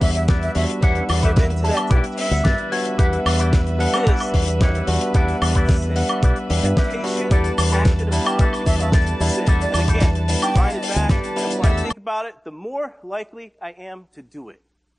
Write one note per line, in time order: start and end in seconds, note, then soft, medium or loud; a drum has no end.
0.00 0.48 E2 medium
0.00 0.52 G3 medium
0.00 0.52 B3 medium
0.00 0.52 D4 medium
0.00 11.60 B4 medium
0.00 7.28 E5 medium
0.00 0.10 E5 medium
0.00 0.53 F#5 loud
0.00 muted clean electric guitar stroke soft
0.00 kick medium
0.00 open hi-hat loud
0.15 0.24 E5 medium
0.15 closed hi-hat medium
0.28 0.56 E4 medium
0.28 0.56 G4 medium
0.28 0.56 B4 medium
0.28 0.56 D5 medium
0.28 kick loud
0.28 snare loud
0.28 closed hi-hat medium
0.43 0.51 E5 medium
0.43 closed hi-hat soft
0.55 0.64 E2 medium
0.55 0.79 G3 medium
0.55 0.79 B3 medium
0.55 0.79 D4 medium
0.55 0.79 F#4 loud
0.55 0.65 E5 medium
0.55 open hi-hat loud
0.70 closed hi-hat medium
0.81 1.00 E2 loud
0.81 1.60 G3 medium
0.81 1.60 B3 medium
0.81 1.60 D4 medium
0.81 1.03 E4 loud
0.81 1.03 G4 loud
0.81 1.03 B4 loud
0.81 1.03 C#5 loud
0.81 1.61 F#5 medium
0.81 kick loud
0.81 closed hi-hat medium
0.95 closed hi-hat soft
1.09 1.69 E2 medium
1.09 open hi-hat loud
1.09 high woodblock medium
1.23 1.43 E4 medium
1.23 1.43 G4 medium
1.23 1.43 B4 medium
1.23 1.43 E5 medium
1.23 1.32 E5 medium
1.23 kick medium
1.23 closed hi-hat medium
1.36 1.45 E5 medium
1.36 kick loud
1.36 snare loud
1.36 closed hi-hat medium
1.50 closed hi-hat soft
1.63 2.68 G3 medium
1.63 2.69 B3 medium
1.63 2.69 D4 medium
1.63 1.89 A5 medium
1.63 muted clean electric guitar stroke soft
1.63 open hi-hat medium
1.77 closed hi-hat medium
1.77 high woodblock medium
1.90 2.00 B1 medium
1.90 2.04 E4 medium
1.90 2.04 G4 medium
1.90 2.04 B4 medium
1.90 2.04 D5 medium
1.90 2.28 G5 medium
1.90 kick loud
1.90 closed hi-hat medium
2.04 closed hi-hat soft
2.18 2.58 E5 medium
2.18 muted clean electric guitar stroke soft
2.18 open hi-hat loud
2.31 2.40 D2 loud
2.31 2.44 F#5 medium
2.31 closed hi-hat medium
2.44 2.54 G2 medium
2.44 2.72 E4 medium
2.44 2.72 G4 medium
2.44 2.72 B4 medium
2.44 2.71 D5 medium
2.44 2.70 E5 medium
2.44 kick loud
2.44 snare loud
2.44 closed hi-hat medium
2.58 closed hi-hat soft
2.71 2.95 G3 medium
2.71 2.95 B3 medium
2.71 2.96 D4 medium
2.71 2.96 F#4 loud
2.71 2.97 C#5 medium
2.71 open hi-hat medium
2.85 closed hi-hat medium
2.98 3.16 E2 loud
2.98 3.76 G3 medium
2.98 3.77 B3 medium
2.98 3.77 D4 medium
2.98 3.19 E4 loud
2.98 3.19 G4 loud
2.98 3.19 B4 loud
2.98 3.19 E5 loud
2.98 3.77 F#5 medium
2.98 kick loud
2.98 closed hi-hat medium
3.13 closed hi-hat soft
3.26 3.86 E2 medium
3.26 open hi-hat loud
3.26 high woodblock medium
3.39 3.60 E4 medium
3.39 3.60 G4 medium
3.39 3.60 B4 medium
3.39 3.59 D5 medium
3.39 closed hi-hat medium
3.53 kick loud
3.53 snare loud
3.53 closed hi-hat medium
3.67 closed hi-hat soft
3.78 4.84 G3 loud
3.78 4.84 B3 medium
3.78 4.85 D4 medium
3.78 4.85 F#5 loud
3.78 muted clean electric guitar stroke soft
3.78 open hi-hat loud
3.94 closed hi-hat medium
3.94 high woodblock medium
4.06 4.21 E4 medium
4.06 4.21 G4 medium
4.06 4.21 B4 medium
4.06 4.21 D5 medium
4.06 kick loud
4.06 closed hi-hat medium
4.20 closed hi-hat soft
4.20 high woodblock medium
4.33 4.80 E2 medium
4.33 muted clean electric guitar stroke soft
4.33 kick medium
4.33 open hi-hat loud
4.48 closed hi-hat medium
4.61 4.88 E4 medium
4.61 4.88 G4 medium
4.61 4.88 B4 medium
4.61 4.88 C#5 medium
4.61 kick loud
4.61 snare loud
4.61 closed hi-hat medium
4.75 closed hi-hat soft
4.87 4.97 E2 medium
4.87 5.11 G3 medium
4.87 5.11 B3 medium
4.87 5.12 D4 medium
4.87 5.12 F#4 loud
4.87 open hi-hat loud
5.01 closed hi-hat medium
5.14 5.32 E2 loud
5.14 5.92 G3 medium
5.14 5.93 B3 medium
5.14 5.93 D4 medium
5.14 5.35 E4 loud
5.14 5.35 G4 loud
5.14 5.35 B4 loud
5.14 5.35 D5 loud
5.14 5.93 F#5 medium
5.14 kick loud
5.14 closed hi-hat medium
5.28 closed hi-hat soft
5.42 6.02 E2 medium
5.42 open hi-hat loud
5.42 high woodblock medium
5.55 5.76 E4 medium
5.55 5.76 G4 medium
5.55 5.76 B4 medium
5.55 5.76 D5 medium
5.55 kick medium
5.55 closed hi-hat medium
5.69 kick loud
5.69 snare loud
5.69 closed hi-hat medium
5.82 closed hi-hat soft
5.95 6.47 G3 medium
5.95 6.47 B3 medium
5.95 6.47 D4 medium
5.95 6.47 F#5 medium
5.95 muted clean electric guitar stroke soft
5.95 open hi-hat loud
6.09 closed hi-hat medium
6.09 high woodblock medium
6.23 6.32 B1 medium
6.23 6.37 E4 medium
6.23 6.37 G4 medium
6.23 6.37 B4 medium
6.23 6.37 D5 medium
6.23 kick loud
6.23 closed hi-hat medium
6.36 closed hi-hat soft
6.49 6.59 E2 medium
6.49 7.01 G3 medium
6.49 7.01 B3 medium
6.49 7.01 D4 medium
6.49 7.01 G4 medium
6.49 muted clean electric guitar stroke soft
6.49 open hi-hat loud
6.63 6.72 G2 loud
6.63 closed hi-hat medium
6.77 7.04 E4 medium
6.77 7.04 G4 medium
6.77 7.04 B4 medium
6.77 7.04 E5 medium
6.77 kick loud
6.77 snare loud
6.77 closed hi-hat medium
6.90 closed hi-hat soft
7.03 7.27 G3 medium
7.03 7.28 B3 medium
7.03 7.28 D4 medium
7.03 7.28 F#4 loud
7.03 open hi-hat loud
7.17 closed hi-hat medium
7.30 7.49 E2 loud
7.30 8.08 G3 medium
7.30 8.09 B3 medium
7.30 8.09 D4 medium
7.30 8.09 E4 medium
7.30 7.52 G4 loud
7.30 7.52 A4 loud
7.30 7.52 B4 medium
7.30 7.52 D5 loud
7.30 11.59 A5 medium
7.30 kick loud
7.30 closed hi-hat medium
7.30 shaker medium
7.44 closed hi-hat soft
7.44 shaker medium
7.58 8.18 E2 medium
7.58 open hi-hat loud
7.58 high woodblock medium
7.58 shaker medium
7.72 7.92 G4 medium
7.72 7.92 A4 medium
7.72 7.90 B4 medium
7.72 7.92 B4 medium
7.72 7.92 D5 medium
7.72 closed hi-hat medium
7.72 shaker medium
7.85 kick loud
7.85 snare loud
7.85 closed hi-hat medium
7.85 shaker medium
7.99 closed hi-hat soft
8.11 9.16 G3 loud
8.11 9.17 B3 medium
8.11 9.17 D4 medium
8.11 9.17 E4 loud
8.11 muted clean electric guitar stroke soft
8.11 open hi-hat medium
8.11 shaker medium
8.26 closed hi-hat medium
8.26 high woodblock medium
8.26 shaker medium
8.39 8.53 G4 medium
8.39 8.53 A4 medium
8.39 8.53 B4 medium
8.39 8.53 E5 medium
8.39 kick loud
8.39 closed hi-hat medium
8.39 shaker medium
8.53 closed hi-hat soft
8.53 high woodblock medium
8.53 shaker soft
8.66 9.13 E2 medium
8.66 8.75 E5 medium
8.66 muted clean electric guitar stroke soft
8.66 kick medium
8.66 open hi-hat loud
8.66 shaker medium
8.80 8.89 E5 medium
8.80 closed hi-hat medium
8.80 shaker soft
8.92 9.20 G4 medium
8.92 9.20 A4 medium
8.92 9.20 B4 medium
8.92 9.20 D5 medium
8.92 kick loud
8.92 snare loud
8.92 closed hi-hat medium
8.92 shaker medium
9.07 closed hi-hat soft
9.07 shaker soft
9.20 9.29 E2 medium
9.20 9.44 G3 medium
9.20 9.44 B3 medium
9.20 9.44 D4 medium
9.20 9.44 E4 loud
9.20 open hi-hat loud
9.20 shaker medium
9.34 closed hi-hat medium
9.34 shaker medium
9.47 9.65 E2 loud
9.47 10.25 G3 medium
9.47 10.25 B3 medium
9.47 10.25 D4 medium
9.47 10.26 E4 medium
9.47 9.68 G4 loud
9.47 9.68 A4 medium
9.47 9.68 B4 medium
9.47 9.68 E5 loud
9.47 kick loud
9.47 closed hi-hat medium
9.47 shaker medium
9.61 9.80 D5 medium
9.61 closed hi-hat soft
9.61 shaker medium
9.74 10.34 E2 medium
9.74 open hi-hat medium
9.74 high woodblock medium
9.74 shaker medium
9.88 10.08 G4 medium
9.88 10.09 A4 medium
9.88 10.08 B4 medium
9.88 10.09 D5 medium
9.88 kick medium
9.88 closed hi-hat medium
9.88 shaker medium
10.00 kick loud
10.00 snare loud
10.00 closed hi-hat medium
10.00 shaker medium
10.15 closed hi-hat soft
10.28 11.33 G3 medium
10.28 11.33 B3 medium
10.28 11.34 D4 medium
10.28 11.34 E4 medium
10.28 muted clean electric guitar stroke soft
10.28 open hi-hat loud
10.28 shaker medium
10.42 10.83 G5 loud
10.42 closed hi-hat medium
10.42 high woodblock medium
10.42 shaker medium
10.55 10.64 B1 medium
10.55 10.69 G4 medium
10.55 10.69 A4 medium
10.55 10.69 B4 medium
10.55 10.69 D5 medium
10.55 kick loud
10.55 closed hi-hat medium
10.55 shaker medium
10.70 closed hi-hat soft
10.70 shaker medium
10.83 muted clean electric guitar stroke soft
10.83 open hi-hat loud
10.83 shaker medium
10.96 11.05 D2 loud
10.96 closed hi-hat medium
10.96 shaker medium
11.09 11.18 G2 medium
11.09 11.37 G4 medium
11.09 11.37 A4 medium
11.09 11.37 B4 medium
11.09 11.37 D5 medium
11.09 kick loud
11.09 snare loud
11.09 closed hi-hat medium
11.09 shaker medium
11.24 closed hi-hat soft
11.24 shaker soft
11.36 11.60 G3 medium
11.36 11.60 B3 medium
11.36 11.60 D4 medium
11.36 11.60 E4 loud
11.36 open hi-hat loud
11.36 shaker medium
11.51 closed hi-hat medium
11.51 shaker soft
11.62 11.81 E2 loud
11.62 11.93 A3 medium
11.62 11.93 B3 medium
11.62 11.93 D4 medium
11.62 11.93 E4 medium
11.62 11.84 G4 loud
11.62 11.84 A4 loud
11.62 11.93 B4 medium
11.62 11.84 B4 loud
11.62 11.84 E5 loud
11.62 11.93 A5 medium
11.62 11.93 E6 medium
11.62 kick loud
11.62 closed hi-hat medium
11.62 shaker medium
11.77 closed hi-hat soft
11.77 shaker soft